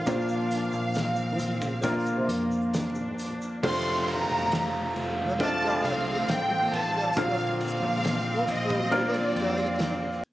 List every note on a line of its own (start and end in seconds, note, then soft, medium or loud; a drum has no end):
0.00 3.47 C5 medium
0.00 3.47 D5 medium
0.00 2.75 F5 medium
0.06 0.69 A#1 loud
0.06 0.51 A#2 medium
0.06 1.35 A#2 medium
0.06 0.51 D3 medium
0.06 1.35 F3 medium
0.06 0.51 F3 medium
0.06 3.47 A#3 medium
0.06 1.75 A#3 medium
0.06 0.51 A#3 medium
0.06 0.50 C4 medium
0.06 1.75 D4 medium
0.06 0.91 D4 medium
0.06 3.47 F4 medium
0.06 1.75 F4 medium
0.06 0.49 F4 medium
0.06 1.75 C5 medium
0.06 kick loud
0.06 closed hi-hat medium
0.06 shaker medium
0.28 shaker soft
0.50 1.82 F3 soft
0.50 1.84 A#3 soft
0.50 1.87 C4 soft
0.50 1.89 F4 soft
0.50 closed hi-hat medium
0.50 shaker soft
0.73 1.35 A#1 medium
0.73 shaker soft
0.94 1.80 C4 medium
0.94 snare medium
0.94 closed hi-hat medium
0.94 shaker medium
1.16 shaker soft
1.39 2.24 A#1 medium
1.39 closed hi-hat medium
1.39 shaker soft
1.62 kick medium
1.62 shaker soft
1.82 3.64 F3 medium
1.82 3.54 A#3 medium
1.82 2.74 A#3 medium
1.82 3.64 A#3 medium
1.82 3.55 D4 medium
1.82 3.55 F4 medium
1.82 3.55 A#4 medium
1.82 kick medium
1.82 closed hi-hat medium
1.82 shaker medium
1.87 3.64 C4 medium
1.87 3.65 F4 medium
2.06 shaker soft
2.28 3.59 F2 medium
2.28 closed hi-hat medium
2.51 shaker soft
2.74 3.64 D4 medium
2.74 snare loud
2.74 closed hi-hat medium
2.74 shaker medium
2.95 shaker soft
3.19 closed hi-hat medium
3.19 shaker soft
3.42 shaker soft
3.63 4.26 F1 loud
3.63 4.07 F2 medium
3.63 4.92 C3 medium
3.63 4.08 D3 medium
3.63 4.08 F3 medium
3.63 5.31 A3 medium
3.63 5.36 A3 loud
3.63 7.14 A3 medium
3.63 4.08 A3 medium
3.63 5.31 C4 medium
3.63 4.07 C4 medium
3.63 5.31 D4 medium
3.63 5.32 F4 medium
3.63 10.24 F4 medium
3.63 4.06 F4 medium
3.63 5.32 C5 medium
3.63 10.24 C5 medium
3.63 10.24 F5 medium
3.63 3.99 C6 loud
3.63 kick loud
3.63 crash loud
3.63 downlifter medium
4.03 4.09 C6 medium
4.07 5.38 F3 soft
4.07 5.40 A3 soft
4.07 5.43 C4 medium
4.07 5.45 F4 medium
4.07 4.97 A#5 loud
4.07 ride medium
4.29 4.92 F1 medium
4.52 snare loud
4.52 ride medium
4.96 5.80 F1 medium
4.96 ride medium
5.39 7.17 F3 medium
5.39 7.08 A3 medium
5.39 7.18 A3 medium
5.39 7.08 C4 medium
5.39 7.13 C4 loud
5.39 7.08 D4 medium
5.39 7.08 F4 medium
5.39 7.09 D5 medium
5.39 5.82 A5 loud
5.39 kick loud
5.39 ride medium
5.43 7.18 C4 medium
5.43 7.19 F4 medium
5.62 ride soft
5.84 6.25 C2 medium
5.84 6.30 F5 loud
5.84 ride medium
6.28 6.70 A1 loud
6.28 6.74 G5 loud
6.28 snare loud
6.28 ride medium
6.73 7.14 A1 loud
6.73 7.18 A5 loud
6.73 ride medium
7.17 7.79 A#1 loud
7.17 7.61 A#2 medium
7.17 8.45 A#2 medium
7.17 8.84 D3 medium
7.17 8.45 F3 medium
7.17 7.61 F3 medium
7.17 8.83 A#3 medium
7.17 10.24 A#3 medium
7.17 10.24 C4 loud
7.17 8.83 C4 medium
7.17 7.61 C4 medium
7.17 7.62 D4 loud
7.17 8.84 F4 medium
7.17 7.59 F4 medium
7.17 8.84 C5 medium
7.17 7.59 F5 loud
7.17 kick loud
7.17 ride medium
7.61 8.93 C4 medium
7.61 8.97 F4 medium
7.61 8.45 F5 loud
7.61 ride medium
7.82 8.44 A#1 loud
8.04 snare loud
8.04 ride medium
8.48 9.32 A#1 loud
8.48 8.93 D#5 loud
8.48 ride medium
8.70 kick loud
8.91 10.24 F3 medium
8.91 10.24 A#3 medium
8.91 10.24 C4 medium
8.91 10.24 D4 medium
8.91 10.24 F4 medium
8.91 10.24 A#4 medium
8.91 10.24 D5 loud
8.91 ride medium
8.96 10.24 D4 medium
8.96 10.24 F4 medium
9.14 ride soft
9.36 10.24 F2 loud
9.36 ride medium
9.58 ride soft
9.79 snare loud
9.79 ride medium